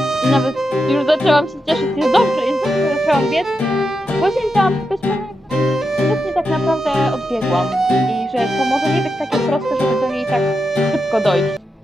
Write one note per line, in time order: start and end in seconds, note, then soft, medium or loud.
0.00 0.50 D#5 loud
0.23 0.35 C3 medium
0.23 0.35 G3 medium
0.23 0.35 C4 medium
0.23 0.36 D#4 medium
0.23 0.36 G4 medium
0.56 1.47 C5 medium
0.71 0.93 C3 medium
0.71 0.93 G3 medium
0.71 0.93 C4 medium
0.71 0.93 D#4 medium
0.71 0.93 G4 medium
1.20 1.31 C3 medium
1.20 1.31 G3 medium
1.20 1.31 C4 medium
1.20 1.32 D#4 medium
1.20 1.31 G4 medium
1.68 1.89 G2 medium
1.68 1.89 D3 medium
1.68 1.89 G3 medium
1.68 1.89 A#3 medium
1.68 1.90 D4 medium
1.68 1.90 G4 medium
1.68 1.84 A#4 medium
2.01 2.66 C5 loud
2.15 2.26 G2 medium
2.15 2.27 D3 medium
2.15 2.27 G3 medium
2.15 2.27 A#3 medium
2.15 2.27 D4 medium
2.15 2.27 G4 loud
2.64 2.85 G2 medium
2.64 2.85 D3 medium
2.64 2.85 G3 medium
2.64 2.85 A#3 medium
2.64 2.85 D4 medium
2.64 2.86 G4 medium
2.64 3.16 D5 loud
3.12 3.23 G2 medium
3.12 3.23 D3 medium
3.12 3.23 G3 medium
3.12 3.23 A#3 medium
3.12 3.23 D4 medium
3.12 3.23 G4 medium
3.12 3.43 A#4 loud
3.44 3.59 A4 medium
3.59 3.80 G2 medium
3.59 3.80 D3 medium
3.59 3.80 G3 medium
3.59 3.80 A#3 medium
3.59 3.81 D4 medium
3.59 3.81 G4 medium
3.59 4.05 G4 medium
4.07 4.18 G2 medium
4.07 4.18 D3 medium
4.07 4.19 G3 loud
4.07 4.19 A#3 medium
4.07 4.19 D4 medium
4.07 4.19 G4 medium
4.07 4.81 A#4 medium
4.54 4.76 G2 medium
4.54 4.76 D3 medium
4.54 4.76 G3 medium
4.54 4.76 A#3 medium
4.54 4.76 D4 medium
4.54 4.76 G4 medium
5.03 5.14 G2 medium
5.03 5.14 D3 medium
5.03 5.14 G3 medium
5.03 5.14 A#3 medium
5.03 5.14 D4 medium
5.03 5.14 G4 medium
5.50 5.72 C3 medium
5.50 5.72 G3 medium
5.50 5.72 C4 medium
5.50 5.72 D#4 medium
5.50 5.72 G4 medium
5.50 5.83 C5 medium
5.82 6.29 D5 loud
5.98 6.09 C3 medium
5.98 6.09 G3 medium
5.98 6.09 C4 medium
5.98 6.10 D#4 medium
5.98 6.10 G4 loud
6.45 6.67 C3 medium
6.45 6.67 G3 medium
6.45 6.67 C4 medium
6.45 6.67 D#4 medium
6.45 6.67 G4 medium
6.45 7.37 D#5 medium
6.94 7.05 C3 medium
6.94 7.05 G3 medium
6.94 7.05 C4 medium
6.94 7.05 D#4 medium
6.94 7.05 G4 medium
7.41 7.62 C3 medium
7.41 7.63 G3 medium
7.41 7.63 C4 medium
7.41 7.63 D#4 medium
7.41 7.63 G4 medium
7.41 7.74 D#5 medium
7.73 8.20 F#5 medium
7.89 8.00 C3 medium
7.89 8.01 G3 medium
7.89 8.01 C4 medium
7.89 8.01 D#4 medium
7.89 8.01 G4 medium
8.36 8.58 C3 medium
8.36 8.58 G3 medium
8.36 8.59 C4 medium
8.36 8.59 D#4 medium
8.36 8.59 G4 medium
8.36 9.28 G5 loud
8.84 8.96 C3 medium
8.84 8.96 G3 medium
8.84 8.96 C4 medium
8.84 8.96 D#4 medium
8.84 8.96 G4 medium
9.31 9.54 G2 medium
9.31 9.54 D3 medium
9.31 9.54 G3 medium
9.31 9.54 A#3 medium
9.31 9.54 D4 medium
9.31 9.54 G4 medium
9.31 9.45 A#4 medium
9.62 10.11 C5 medium
9.79 9.91 G2 medium
9.79 9.91 D3 medium
9.79 9.91 G3 medium
9.79 9.91 A#3 medium
9.79 9.91 D4 loud
9.79 9.92 G4 medium
10.09 11.57 D5 loud
10.27 10.49 G2 medium
10.27 10.49 D3 medium
10.27 10.50 G3 medium
10.27 10.50 A#3 medium
10.27 10.50 D4 medium
10.27 10.50 G4 medium
10.75 10.87 G2 medium
10.75 10.87 D3 medium
10.75 10.87 G3 medium
10.75 10.88 A#3 medium
10.75 10.88 D4 medium
10.75 10.88 G4 loud
11.24 11.45 G2 medium
11.24 11.45 D3 medium
11.24 11.46 G3 medium
11.24 11.46 A#3 medium
11.24 11.46 D4 medium
11.24 11.46 G4 medium